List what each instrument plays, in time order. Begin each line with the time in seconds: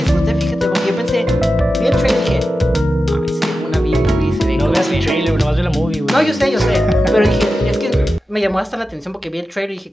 0.07 fingered electric bass D2, tine electric piano F3 C4 E4 D5, kick, closed hi-hat
0.41 closed hi-hat
0.61 tine electric piano B4, muted fingered electric bass stroke, closed hi-hat
0.75 snare, clap, closed hi-hat
1.08 tine electric piano C5, muted fingered electric bass stroke, closed hi-hat
1.27 fingered electric bass B1, hollow-body jazz guitar A3 D4 F4 C5, closed hi-hat
1.41 fingered electric bass A1, tine electric piano E5, closed hi-hat
1.59 tine electric piano D5, kick
1.74 tine electric piano F3 C4 E4, closed hi-hat
1.92 fingered electric bass B1, hollow-body jazz guitar A3 D4 F4 C5, tine electric piano B4, kick, closed hi-hat
2.08 tine electric piano A4, snare, clap, closed hi-hat
2.27 fingered electric bass C2, tine electric piano A#4
2.41 closed hi-hat
2.60 fingered electric bass B1, tine electric piano B4, kick, closed hi-hat
2.73 fingered electric bass C#2, tine electric piano E3 B3 D#4 A#4, closed hi-hat
3.08 tine electric piano G#4, closed hi-hat
3.27 muted fingered electric bass stroke, closed hi-hat
3.42 snare, clap, closed hi-hat
3.74 tine electric piano F#4, muted fingered electric bass stroke, kick, closed hi-hat
3.93 fingered electric bass B1, hollow-body jazz guitar B3 E4 G#4 C#5, closed hi-hat
4.05 fingered electric bass F#1, tine electric piano G#3 A#3 E4, hollow-body jazz guitar C#4 E4 A#4 C#5, kick, closed hi-hat
4.40 tine electric piano E4, kick, closed hi-hat
4.60 fingered electric bass G#1, closed hi-hat
4.74 muted fingered electric bass stroke, snare, clap, closed hi-hat
4.94 fingered electric bass F#1
5.07 hollow-body jazz guitar C#4 E4 A#4 C#5, tine electric piano D#4, closed hi-hat
5.26 fingered electric bass G#1, closed hi-hat
5.40 fingered electric bass B1, kick, closed hi-hat
5.73 tine electric piano G#3 C#4 D#4, closed hi-hat
5.94 muted fingered electric bass stroke, closed hi-hat
6.08 snare, clap, closed hi-hat
6.40 tine electric piano F#4, muted fingered electric bass stroke, closed hi-hat
6.60 fingered electric bass A#1, hollow-body jazz guitar B3 D#4 G#4 B4, closed hi-hat
6.74 fingered electric bass G#1, tine electric piano D#5, closed hi-hat
6.92 tine electric piano C#5, kick
7.07 tine electric piano G#3 C#4 D#4 B4, closed hi-hat
7.25 fingered electric bass A#1, hollow-body jazz guitar B3 D#4 G#4 B4, kick, closed hi-hat
7.40 tine electric piano A#4, muted fingered electric bass stroke, snare, clap, closed hi-hat
7.60 fingered electric bass B1, tine electric piano G#4
7.74 closed hi-hat
7.92 fingered electric bass C#2, kick, closed hi-hat
8.07 fingered electric bass E2, closed hi-hat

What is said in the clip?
disfruté, fíjate, porque yo pensé, vi el trailer y dije, ay, se ve como una B-movie, se ve No como veas el trailer, nomás ve la movie, güey. No, yo sé, yo sé. Pero dije, es que me llamó hasta la atención porque vi el trailer y dije,